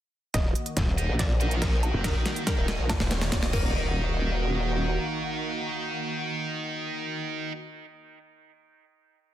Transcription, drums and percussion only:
0.34 kick, snare, closed hi-hat
0.55 closed hi-hat
0.66 closed hi-hat
0.77 kick, snare, closed hi-hat
0.98 closed hi-hat
1.19 kick, snare, closed hi-hat
1.41 closed hi-hat
1.51 closed hi-hat
1.62 kick, snare, closed hi-hat
1.83 closed hi-hat, low woodblock
2.04 kick, snare, closed hi-hat
2.26 snare, closed hi-hat
2.36 closed hi-hat
2.47 kick, snare, closed hi-hat
2.68 snare, closed hi-hat
2.89 kick, snare, closed hi-hat, low woodblock
3.00 snare
3.11 snare, closed hi-hat
3.21 snare, closed hi-hat
3.32 kick, snare, closed hi-hat
3.43 snare
3.53 kick, crash

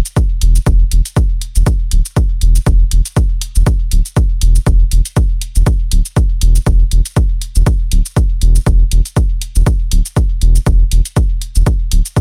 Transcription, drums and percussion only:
0.05 shaker
0.16 kick, shaker
0.41 closed hi-hat
0.55 shaker
0.66 kick, shaker
0.91 closed hi-hat
1.05 closed hi-hat, shaker
1.16 kick, shaker
1.41 closed hi-hat
1.55 shaker
1.66 kick, shaker
1.91 closed hi-hat
2.05 shaker
2.16 kick, shaker
2.41 closed hi-hat
2.55 shaker
2.66 kick, shaker
2.91 closed hi-hat
3.05 closed hi-hat, shaker
3.16 kick, shaker
3.41 closed hi-hat
3.55 shaker
3.66 kick, shaker
3.91 closed hi-hat
4.05 shaker
4.16 kick, shaker
4.41 closed hi-hat
4.55 shaker
4.66 kick, shaker
4.91 closed hi-hat
5.05 closed hi-hat, shaker
5.16 kick, shaker
5.41 closed hi-hat
5.55 shaker
5.66 kick, shaker
5.91 closed hi-hat
6.05 shaker
6.16 kick, shaker
6.41 closed hi-hat
6.55 shaker
6.66 kick, shaker
6.91 closed hi-hat
7.05 closed hi-hat, shaker
7.16 kick, shaker
7.42 closed hi-hat
7.55 shaker
7.66 kick, shaker
7.92 closed hi-hat
8.06 shaker
8.16 kick, shaker
8.41 closed hi-hat
8.55 shaker
8.66 kick, shaker
8.91 closed hi-hat
9.05 closed hi-hat, shaker
9.16 kick, shaker
9.41 closed hi-hat
9.56 shaker
9.66 kick, shaker
9.91 closed hi-hat
10.05 shaker
10.16 kick, shaker
10.41 closed hi-hat
10.55 shaker
10.66 kick, shaker
10.91 closed hi-hat
11.05 closed hi-hat, shaker
11.16 kick, shaker
11.42 closed hi-hat
11.55 shaker
11.66 kick, shaker
11.91 closed hi-hat
12.05 shaker
12.16 kick, shaker

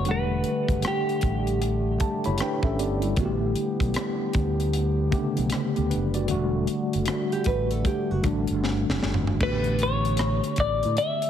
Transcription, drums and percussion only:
0.05 closed hi-hat
0.44 closed hi-hat
0.68 kick, closed hi-hat
0.82 cross-stick, closed hi-hat
1.09 closed hi-hat
1.21 kick, closed hi-hat
1.47 closed hi-hat
1.62 closed hi-hat
2.00 kick, closed hi-hat
2.24 closed hi-hat
2.38 cross-stick, closed hi-hat
2.63 kick
2.79 closed hi-hat
3.02 closed hi-hat
3.16 kick, closed hi-hat
3.56 closed hi-hat
3.80 kick, closed hi-hat
3.94 cross-stick, closed hi-hat
4.33 kick, closed hi-hat
4.60 closed hi-hat
4.73 closed hi-hat
5.12 kick, closed hi-hat
5.37 closed hi-hat
5.50 cross-stick, closed hi-hat
5.76 closed hi-hat
5.91 closed hi-hat
6.14 closed hi-hat
6.28 closed hi-hat
6.67 closed hi-hat
6.93 closed hi-hat
7.06 cross-stick, closed hi-hat
7.32 closed hi-hat
7.44 kick, closed hi-hat
7.71 closed hi-hat
7.85 kick, closed hi-hat
8.24 kick, cross-stick, closed hi-hat
8.47 closed hi-hat
8.64 snare
8.90 snare
9.03 snare
9.14 floor tom
9.27 floor tom
9.40 kick, crash
9.64 closed hi-hat
9.79 closed hi-hat
10.05 closed hi-hat
10.17 cross-stick, closed hi-hat
10.44 closed hi-hat
10.56 kick, closed hi-hat
10.83 closed hi-hat
10.97 closed hi-hat
11.22 closed hi-hat

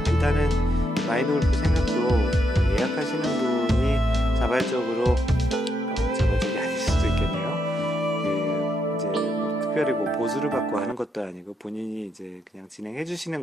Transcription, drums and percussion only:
0.05 closed hi-hat
0.51 closed hi-hat
0.97 snare, closed hi-hat
1.42 kick, closed hi-hat
1.53 closed hi-hat
1.65 kick, closed hi-hat
1.76 closed hi-hat
1.88 closed hi-hat
2.10 kick
2.33 kick, closed hi-hat
2.56 kick, closed hi-hat
2.78 cross-stick, snare, closed hi-hat
3.24 open hi-hat
3.69 kick, closed hi-hat
4.15 closed hi-hat
4.60 snare, closed hi-hat
5.06 kick, closed hi-hat
5.17 closed hi-hat
5.28 kick, closed hi-hat
5.40 closed hi-hat
5.51 closed hi-hat
5.96 closed hi-hat
6.19 kick, closed hi-hat
6.42 cross-stick, snare, closed hi-hat
6.87 kick, open hi-hat

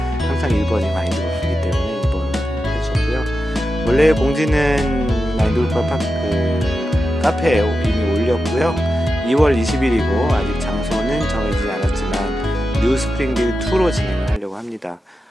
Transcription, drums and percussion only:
0.20 closed hi-hat
0.50 kick, closed hi-hat
0.81 closed hi-hat
1.11 snare, closed hi-hat, tambourine
1.43 closed hi-hat
1.72 kick, closed hi-hat
2.03 kick, closed hi-hat
2.34 snare, closed hi-hat, tambourine
2.65 closed hi-hat
2.95 kick, closed hi-hat
3.26 closed hi-hat
3.56 snare, closed hi-hat, tambourine
3.87 closed hi-hat
4.16 kick, closed hi-hat
4.47 kick, closed hi-hat
4.78 snare, closed hi-hat, tambourine
5.09 kick, closed hi-hat
5.39 kick, closed hi-hat
5.70 closed hi-hat
6.00 snare, closed hi-hat, tambourine
6.32 closed hi-hat
6.61 kick, closed hi-hat
6.92 kick, closed hi-hat
7.24 snare, closed hi-hat, tambourine
7.54 closed hi-hat
7.84 kick, closed hi-hat
8.16 closed hi-hat
8.46 snare, closed hi-hat, tambourine
8.77 closed hi-hat
9.07 kick, closed hi-hat
9.37 kick, closed hi-hat
9.68 snare, closed hi-hat, tambourine
9.99 closed hi-hat
10.30 kick, closed hi-hat
10.61 closed hi-hat
10.91 snare, closed hi-hat, tambourine
11.23 closed hi-hat
11.53 kick, closed hi-hat
11.83 kick, closed hi-hat
12.14 snare, closed hi-hat, tambourine
12.44 closed hi-hat
12.75 kick, closed hi-hat
13.06 closed hi-hat
13.36 snare, closed hi-hat, tambourine
13.67 closed hi-hat
13.96 kick, closed hi-hat
14.28 kick, closed hi-hat

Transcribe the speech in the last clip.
항상 1번이 마인드 골프이기 때문에 2번으로 해, 해주셨고요. 월례 공지는 마인드 골프가 파, 그 카페에 이미 올렸고요. 2월 20일이고 아직 장소는 정해지지 않았지만 뉴 스프링빌 2로 진행을 하려고 합니다.